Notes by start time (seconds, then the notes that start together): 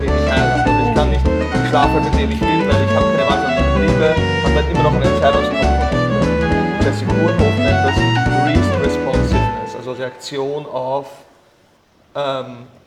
0.07 D2 D3 A3 C4 F#4 A4 D5, kick, ride
0.17 snare
0.26 C4 E5, snare
0.36 B1 D3 A3 C4 D4 F#4 A4 F#5, kick, snare, hi-hat pedal, ride
0.55 D4 F#5, ride
0.65 A1 D3 A3 C4 D4 F#4 A4 A5, kick, ride
0.95 C2 D3 A3 C4 F#4 A4, kick, snare, hi-hat pedal, ride
1.14 ride
1.25 D#2 D#3 F#3 A3 C4 D#4 A4 C5, kick, ride
1.41 B3 D#5
1.52 B1 D#3 F#3 C4 D#4 A4 F#5, kick, snare, hi-hat pedal, ride
1.70 C4 F#5, ride
1.83 C2 D#3 F#3 C4 D#4 A4 A5, kick, ride
2.02 snare
2.12 D2 D#3 F#3 C4 D#4 A4, kick, snare, hi-hat pedal, ride
2.31 ride
2.41 E2 E3 G3 C#4 E4 A4, kick, ride
2.59 G3 B4
2.70 G2 E3 G3 A3 C#4 E4 A4 C#5, kick, snare, hi-hat pedal, ride
2.87 A3 C#5, ride
3.00 F#2 E3 G3 C#4 E4 A4, kick, ride
3.17 B3 E5
3.29 E2 E3 G3 C#4 E4 A4 F#5, kick, snare, hi-hat pedal, ride
3.47 B3 E5
3.57 C#2 C#3 E3 G3 B3 C#4 G4 C#5, kick, ride
3.75 G3 B4
3.87 B1 C#3 E3 B3 C#4 G4, kick, snare, hi-hat pedal, ride
4.03 F3 B4, muted upright bass stroke, ride
4.14 F#2 C#3 E3 A#3 A#4, kick, ride
4.18 E3 C#4 F#4
4.45 C#2 C#3 E3 A#3 C#4 F#4, kick, snare, hi-hat pedal, ride
4.74 B1 B2 D3 F#3 A3 D4 F#4 A4, kick, ride
4.93 F#3 B4
5.04 E2 B2 F#3 A3 D4 F#4 C#5, kick, snare, hi-hat pedal, ride
5.22 A3 C#5, ride
5.33 D2 B2 F#3 A3 B3 D4 F#4 D5, kick, ride
5.51 C#4 E5
5.62 C#2 B2 F#3 A3 D4 F#4 F#5, kick, snare, hi-hat pedal, ride
5.81 B3 D5, ride
5.91 B1 E3 B3 D4 G#4 D5, kick, ride
6.10 G#3 C#5
6.20 D2 E3 B3 D4 G#4 B4, kick, snare, hi-hat pedal, ride
6.39 E3 G#4, ride
6.50 E2 E3 B3 D4 G#4, kick, ride
6.79 G#2 E3 B3 D4 G#4, kick, snare, hi-hat pedal, ride
7.05 E3 F#3 G3 C#4 A4
7.09 A2 E4 B4, kick, ride
7.28 A3 C#5
7.38 G2 E3 G3 A3 C#4 E4 A4 E5, kick, snare, hi-hat pedal, ride
7.57 B3 E5, ride
7.67 F#2 C#3 E3 A#3 C#4 F#4 F#5, kick, ride
7.86 E4 A#5
7.96 A#2 C#3 E3 A#3 C#4 E4 F#4 A#5, kick, snare, hi-hat pedal, ride
8.15 C#4 F#5, ride
8.25 B2 F#3 A3 D4 F#4, kick, ride
8.30 F#5
8.46 C#4 E5
8.55 F#2 B2 F#3 A3 B3 D4 F#4 D5, kick, snare, hi-hat pedal, ride
8.73 E3 B4, ride
8.84 E2 E3 B3 D4 G#4, kick, ride
9.13 B1 E3 B3 D4 G#4, kick, snare, hi-hat pedal, ride
9.31 A1 A2 E3 G3 C#4 E4 A4, kick, snare, crash